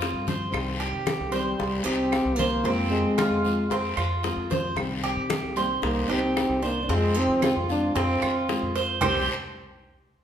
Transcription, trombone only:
1.33 1.86 G3 medium
1.84 2.38 C4 loud
2.37 2.89 A#3 loud
2.90 3.93 G#3 medium
5.57 5.69 G3 medium
5.84 6.12 A#3 medium
6.11 6.63 C4 loud
6.65 6.85 A#3 medium
6.85 6.92 A#3 medium
6.91 7.19 G#3 loud
7.17 7.43 C4 loud
7.44 7.55 C4 loud
7.71 7.99 D4 medium
7.97 8.76 C4 medium
9.02 9.26 G3 medium

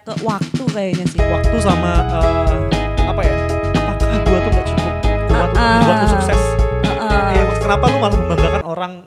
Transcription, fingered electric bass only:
1.18 1.51 E1 loud
1.57 1.68 E1 medium
1.70 1.92 E2 medium
1.96 2.18 B1 medium
2.21 2.54 E1 medium
2.59 2.70 F#1 medium
2.72 2.94 G#1 medium
2.99 3.21 F#1 medium
3.23 3.57 E1 loud
3.63 3.74 F#1 medium
3.76 3.98 G#1 medium
4.00 4.23 G#1 medium
4.26 4.60 F#1 medium
4.65 4.98 E1 medium
5.04 5.26 G#1 medium
5.30 5.63 A1 loud
5.68 5.79 A1 medium
5.81 6.03 A2 medium
6.07 6.29 E2 medium
6.33 6.66 A1 medium
6.71 6.93 B1 medium
7.10 7.21 C#2 medium
7.22 7.34 A1 medium
7.36 7.69 A1 medium
7.74 7.85 C#2 medium
7.87 8.14 A2 medium
8.12 8.35 E2 medium
8.38 8.61 D#2 medium

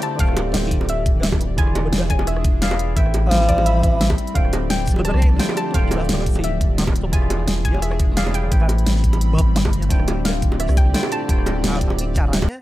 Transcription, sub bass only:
0.19 0.53 D1 loud
0.54 1.57 D1 loud
1.58 1.91 E1 loud
1.93 2.95 E1 loud
2.97 3.30 A1 loud
3.31 3.82 A1 loud
3.83 4.17 A1 medium
4.36 5.13 D1 loud
5.14 5.38 C2 loud
5.74 6.08 D1 loud
6.09 7.12 D1 loud
7.13 7.46 E1 loud
7.48 8.50 E1 loud
8.52 8.85 A1 loud
8.87 9.37 A1 loud
9.39 9.57 A1 medium
9.56 9.72 G1 medium
9.73 9.89 G1 loud
9.90 10.68 D1 loud
10.69 10.93 C2 loud
11.29 11.63 D1 loud
11.64 12.49 D1 loud

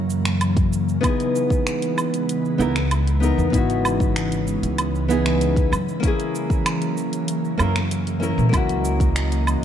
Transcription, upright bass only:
0.00 0.96 F#2 loud
2.60 3.30 C#2 loud
3.38 3.49 E2 medium
3.53 4.55 G#1 medium
4.63 5.65 C#2 medium
5.72 5.83 F#2 medium
7.60 8.30 F#2 loud
8.38 8.49 A#2 loud
8.53 9.55 C#2 medium

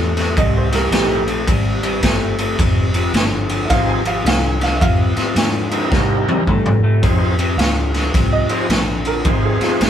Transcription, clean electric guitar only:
0.00 0.12 C3 loud
0.00 0.13 A3 loud
0.17 0.35 C3 medium
0.17 0.35 A3 medium
0.37 0.68 C3 medium
0.37 0.69 G3 medium
0.72 0.90 C3 medium
0.72 0.90 G3 medium
0.92 1.24 C3 medium
0.92 1.24 A3 medium
1.27 1.45 C3 medium
1.27 1.46 A3 medium
1.47 1.79 C3 medium
1.47 1.79 G3 loud
1.83 2.01 C3 medium
1.83 2.01 G3 medium
2.03 2.35 C3 loud
2.03 2.35 A3 loud
2.39 2.57 C3 medium
2.39 2.57 A3 medium
2.59 2.91 F2 medium
2.59 2.91 C3 medium
2.94 3.12 F2 medium
2.94 3.13 C3 medium
3.15 3.46 F2 medium
3.15 3.46 D3 medium
3.50 3.68 F2 medium
3.50 3.68 D3 medium
3.70 4.02 F2 medium
3.70 4.02 C3 medium
4.05 4.23 F2 medium
4.05 4.23 C3 medium
4.24 4.57 F2 medium
4.24 4.57 D3 loud
4.60 4.79 F2 medium
4.60 4.79 D3 medium
4.81 5.13 F2 medium
4.81 5.13 C3 loud
5.16 5.34 F2 medium
5.16 5.35 C3 medium
5.36 5.68 F2 medium
5.36 5.68 D3 medium
5.72 5.90 F2 medium
5.72 5.90 D3 medium
5.93 6.24 C3 medium
5.93 6.24 G3 loud
6.28 6.46 C3 medium
6.28 6.46 G3 medium
6.48 6.80 C3 loud
6.48 6.80 A3 loud
6.83 7.01 C3 medium
6.83 7.02 A3 medium
7.03 7.35 F2 medium
7.03 7.35 C3 medium
7.39 7.57 F2 medium
7.39 7.57 C3 medium
7.59 7.90 F2 medium
7.59 7.91 D3 medium
7.94 8.12 F2 medium
7.94 8.12 D3 medium
8.14 8.46 F2 medium
8.14 8.46 C3 medium
8.50 8.68 F2 medium
8.50 8.68 C3 medium
8.70 9.02 F2 medium
8.70 9.02 D3 loud
9.05 9.23 F2 medium
9.05 9.23 D3 medium
9.26 9.57 F2 medium
9.26 9.58 C3 medium
9.61 9.79 F2 medium
9.61 9.79 C3 medium
9.81 9.89 F2 medium
9.81 9.89 D3 medium

